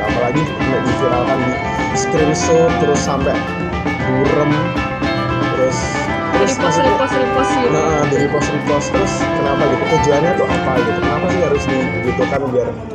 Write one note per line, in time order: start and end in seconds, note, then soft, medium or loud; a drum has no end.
0.07 0.57 C2 medium
0.07 0.24 G3 medium
0.07 0.24 C4 medium
0.07 0.25 E4 medium
0.07 0.25 G4 medium
0.07 0.20 C5 medium
0.07 kick medium
0.07 snare medium
0.07 low agogo medium
0.07 shekere medium
0.22 0.34 A4 medium
0.34 0.46 B4 medium
0.34 snare medium
0.46 0.65 E4 soft
0.46 0.64 G4 soft
0.46 0.59 C5 medium
0.51 0.65 C4 soft
0.59 1.61 C2 medium
0.59 0.73 E5 medium
0.59 kick medium
0.59 snare medium
0.59 low agogo medium
0.59 shekere medium
0.64 0.87 E4 medium
0.64 0.87 C5 medium
0.73 0.98 C5 medium
0.86 1.03 G3 medium
0.86 1.03 C4 medium
0.86 1.49 E4 loud
0.86 1.04 E4 medium
0.86 1.04 G4 medium
0.86 1.49 C5 medium
0.86 snare medium
0.86 high conga medium
0.86 low conga medium
0.86 low agogo medium
0.86 shekere loud
1.00 1.12 D5 medium
1.12 1.38 C5 medium
1.12 kick medium
1.12 high conga medium
1.12 shekere medium
1.26 snare medium
1.26 low agogo medium
1.39 1.53 G3 medium
1.39 1.53 C4 medium
1.39 1.53 E4 medium
1.39 1.51 G4 medium
1.39 1.64 A4 medium
1.39 shekere loud
1.52 1.69 C4 soft
1.52 1.69 E4 soft
1.52 1.68 G4 medium
1.52 1.92 A4 loud
1.52 1.91 F5 medium
1.52 high conga medium
1.64 1.88 C2 medium
1.64 1.77 G4 medium
1.64 kick medium
1.64 shekere medium
1.78 1.90 A4 medium
1.78 snare medium
1.78 high conga medium
1.78 low agogo medium
1.90 2.14 C2 medium
1.90 2.06 G3 medium
1.90 2.08 E4 medium
1.90 2.01 G4 medium
1.90 2.16 G4 loud
1.90 2.08 G4 medium
1.90 2.20 E5 medium
1.90 low conga medium
1.90 shekere loud
2.03 2.16 G4 medium
2.16 2.65 F2 medium
2.16 2.33 F3 medium
2.16 2.33 C4 medium
2.16 2.33 F4 medium
2.16 3.74 F4 medium
2.16 2.34 A4 medium
2.16 2.29 C5 medium
2.16 3.75 C5 medium
2.16 kick medium
2.16 snare medium
2.16 low agogo medium
2.16 shekere medium
2.28 2.42 A4 medium
2.41 2.54 B4 medium
2.41 snare medium
2.41 high conga medium
2.41 shekere medium
2.55 2.73 F4 soft
2.55 2.72 A4 medium
2.55 2.68 C5 medium
2.55 shekere soft
2.60 2.74 C4 soft
2.68 3.69 F2 loud
2.68 2.81 D5 medium
2.68 kick medium
2.68 snare medium
2.68 low agogo medium
2.68 shekere medium
2.81 3.07 C5 medium
2.93 3.10 F3 medium
2.93 3.11 C4 medium
2.93 3.11 F4 medium
2.93 3.12 A4 medium
2.93 snare medium
2.93 high conga medium
2.93 low conga medium
2.93 low agogo medium
2.93 shekere medium
3.08 3.20 D5 medium
3.08 snare soft
3.21 3.46 C5 medium
3.21 kick medium
3.21 high conga medium
3.21 shekere medium
3.34 snare medium
3.34 low agogo medium
3.46 3.61 F3 medium
3.46 3.61 C4 medium
3.46 3.72 A4 medium
3.46 3.60 A4 medium
3.46 muted steel-string acoustic guitar stroke medium
3.46 shekere loud
3.60 3.77 C4 soft
3.60 3.77 F4 medium
3.60 3.76 A4 medium
3.60 high conga medium
3.60 shekere soft
3.72 3.96 F2 medium
3.72 3.86 G4 medium
3.72 kick medium
3.72 snare soft
3.72 shekere medium
3.86 3.99 A4 medium
3.86 snare medium
3.86 low agogo medium
3.99 4.23 G2 medium
3.99 4.16 F3 medium
3.99 4.16 C4 medium
3.99 4.24 D4 medium
3.99 4.17 F4 medium
3.99 4.12 G4 medium
3.99 4.26 B4 medium
3.99 muted steel-string acoustic guitar stroke medium
3.99 low conga medium
3.99 shekere loud
4.13 4.25 G4 medium
4.13 shekere soft
4.24 4.73 C2 medium
4.24 4.41 G3 medium
4.24 4.42 C4 medium
4.24 4.52 E4 medium
4.24 4.42 E4 medium
4.24 4.43 G4 medium
4.24 4.38 C5 medium
4.24 4.52 C5 medium
4.24 kick medium
4.24 snare medium
4.24 low agogo medium
4.24 shekere medium
4.39 4.51 A4 medium
4.50 5.05 C4 medium
4.50 5.06 G4 medium
4.50 4.64 B4 medium
4.50 snare medium
4.50 shekere loud
4.64 4.82 C4 soft
4.64 4.81 E4 soft
4.64 4.80 G4 soft
4.64 4.77 C5 medium
4.75 5.77 C2 medium
4.75 4.90 E5 medium
4.75 kick medium
4.75 snare medium
4.75 low agogo medium
4.75 shekere medium
4.91 5.16 C5 medium
5.02 5.20 G3 medium
5.02 5.20 C4 medium
5.02 5.27 E4 loud
5.02 5.21 E4 medium
5.02 snare medium
5.02 high conga medium
5.02 low conga medium
5.02 low agogo medium
5.02 shekere medium
5.06 5.21 G4 medium
5.06 5.30 C5 medium
5.15 5.30 D5 medium
5.15 snare soft
5.28 5.65 E4 loud
5.28 5.55 C5 medium
5.28 5.67 C5 medium
5.28 kick medium
5.28 high conga medium
5.28 shekere medium
5.41 snare medium
5.41 low agogo medium
5.54 5.69 G3 medium
5.54 5.68 C4 medium
5.54 5.67 E4 medium
5.54 5.70 G4 medium
5.54 5.81 A4 medium
5.54 shekere loud
5.68 5.85 C4 soft
5.68 6.08 D4 medium
5.68 5.84 E4 soft
5.68 6.11 B4 medium
5.68 high conga medium
5.81 6.05 C2 medium
5.81 5.95 G4 medium
5.81 kick medium
5.81 snare soft
5.81 shekere medium
5.94 6.08 A4 medium
5.94 snare medium
5.94 high conga medium
5.94 low agogo medium
6.07 6.31 G2 medium
6.07 6.24 G3 medium
6.07 6.24 C4 medium
6.07 6.33 E4 medium
6.07 6.24 E4 medium
6.07 6.21 G4 medium
6.07 6.25 G4 medium
6.07 low conga medium
6.07 shekere loud
6.11 6.36 C5 medium
6.22 6.34 G4 medium
6.33 6.82 G1 loud
6.33 6.50 B3 medium
6.33 6.45 G4 loud
6.33 6.50 G4 medium
6.33 6.47 B4 medium
6.33 6.43 D5 medium
6.33 muted steel-string acoustic guitar stroke medium
6.33 kick medium
6.33 snare medium
6.33 low agogo medium
6.33 shekere medium
6.47 6.59 A4 medium
6.58 7.08 A4 loud
6.58 6.73 B4 medium
6.58 7.10 D5 loud
6.58 snare medium
6.58 shekere loud
6.72 6.90 D4 soft
6.72 6.88 G4 medium
6.72 6.86 C5 medium
6.85 7.86 G1 loud
6.85 6.99 D5 medium
6.85 kick medium
6.85 snare medium
6.85 low agogo medium
6.85 shekere medium
6.99 7.24 B4 medium
7.10 7.27 B3 medium
7.10 7.28 D4 medium
7.10 7.62 G4 loud
7.10 7.29 G4 medium
7.10 7.63 D5 medium
7.10 snare medium
7.10 high conga medium
7.10 low conga medium
7.10 low agogo medium
7.10 shekere loud
7.24 7.37 C5 medium
7.24 snare soft
7.37 7.63 B4 medium
7.37 kick medium
7.37 high conga medium
7.37 shekere medium
7.50 snare medium
7.50 low agogo medium
7.62 7.77 B3 medium
7.62 7.77 D4 medium
7.62 8.12 G4 medium
7.62 7.74 G4 medium
7.62 7.89 A4 medium
7.62 8.13 D5 medium
7.62 shekere medium
7.75 7.93 D4 soft
7.75 7.92 G4 soft
7.75 high conga medium
7.89 8.13 G1 medium
7.89 8.03 G4 medium
7.89 kick medium
7.89 shekere medium
8.02 8.15 A4 medium
8.02 snare medium
8.02 high conga medium
8.02 low agogo medium
8.15 8.40 B1 medium
8.15 8.31 B3 medium
8.15 8.32 D4 medium
8.15 8.27 G4 medium
8.15 8.32 G4 medium
8.15 low conga medium
8.15 shekere loud
8.28 8.41 G4 medium
8.41 8.90 C2 medium
8.41 8.58 G3 medium
8.41 8.58 C4 medium
8.41 8.58 E4 medium
8.41 8.58 G4 medium
8.41 8.55 C5 medium
8.41 kick medium
8.41 snare medium
8.41 low agogo medium
8.41 shekere medium
8.55 8.67 A4 medium
8.67 8.80 B4 medium
8.67 snare medium
8.67 shekere medium
8.80 8.98 C4 soft
8.80 8.97 E4 medium
8.80 8.96 G4 medium
8.80 8.94 C5 medium
8.94 9.94 C2 loud
8.94 9.18 E4 medium
8.94 9.20 C5 medium
8.94 9.07 E5 medium
8.94 kick medium
8.94 snare medium
8.94 low agogo medium
8.94 shekere medium
9.07 9.32 C5 medium
9.19 9.35 G3 medium
9.19 9.36 C4 medium
9.19 9.81 E4 loud
9.19 9.36 E4 medium
9.19 9.37 G4 medium
9.19 9.82 C5 medium
9.19 snare medium
9.19 high conga medium
9.19 low conga medium
9.19 low agogo medium
9.19 shekere medium
9.34 snare soft
9.45 9.71 C5 medium
9.45 kick medium
9.45 high conga medium
9.45 shekere medium
9.59 snare medium
9.59 low agogo medium
9.72 9.85 G3 medium
9.72 9.86 C4 medium
9.72 9.85 E4 medium
9.72 9.84 G4 medium
9.72 9.97 A4 medium
9.72 shekere medium
9.84 10.02 C4 soft
9.84 10.01 E4 soft
9.84 10.01 G4 medium
9.84 10.21 A4 loud
9.84 10.23 F5 medium
9.84 high conga medium
9.98 10.22 C2 medium
9.98 10.10 G4 medium
9.98 kick loud
9.98 shekere medium
10.11 10.23 A4 medium
10.11 snare medium
10.11 high conga medium
10.11 low agogo medium
10.23 10.48 G2 medium
10.23 10.40 G3 medium
10.23 10.40 C4 medium
10.23 10.41 E4 medium
10.23 10.48 G4 loud
10.23 10.37 G4 medium
10.23 10.41 G4 medium
10.23 10.49 E5 medium
10.23 low conga medium
10.23 shekere medium
10.38 10.50 G4 medium
10.49 10.98 F2 loud
10.49 10.66 F3 medium
10.49 10.66 C4 medium
10.49 12.02 F4 loud
10.49 10.66 F4 medium
10.49 10.67 A4 medium
10.49 10.63 C5 medium
10.49 12.04 C5 medium
10.49 kick medium
10.49 snare medium
10.49 low agogo medium
10.49 shekere medium
10.64 10.76 A4 medium
10.64 low conga medium
10.76 10.89 B4 medium
10.76 snare medium
10.76 high conga medium
10.76 shekere medium
10.89 11.06 C4 soft
10.89 11.06 F4 soft
10.89 11.05 A4 soft
10.89 11.02 C5 medium
10.89 shekere soft
11.02 12.03 F2 medium
11.02 11.15 D5 medium
11.02 kick medium
11.02 snare medium
11.02 low agogo medium
11.02 shekere medium
11.17 11.41 C5 medium
11.26 11.43 F3 medium
11.26 11.44 C4 medium
11.26 11.44 F4 medium
11.26 11.45 A4 medium
11.26 snare medium
11.26 high conga medium
11.26 low conga medium
11.26 low agogo medium
11.26 shekere medium
11.41 11.55 D5 medium
11.41 snare soft
11.41 shekere soft
11.54 11.80 C5 medium
11.54 kick medium
11.54 high conga medium
11.54 shekere medium
11.68 snare medium
11.68 low agogo medium
11.79 11.93 F3 medium
11.79 11.93 C4 medium
11.79 11.93 F4 medium
11.79 12.06 A4 medium
11.79 11.91 A4 medium
11.79 shekere medium
11.92 12.10 C4 soft
11.92 12.10 F4 medium
11.92 12.09 A4 medium
11.92 high conga medium
12.06 12.30 F2 medium
12.06 12.20 G4 medium
12.06 kick medium
12.06 shekere medium
12.21 12.33 A4 medium
12.21 snare medium
12.21 low agogo medium
12.33 12.37 C2 medium
12.33 12.37 F3 medium
12.33 12.37 C4 medium
12.33 12.37 G4 medium
12.33 shekere medium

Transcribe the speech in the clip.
Apalagi di, diviralkan di screenshot terus sampai burem terus terus repost, maksudnya- repost, repost gitu. Nah, di repost repost terus kenapa gitu? Tujuannya tuh apa gitu? Kenapa sih harus digitukan biar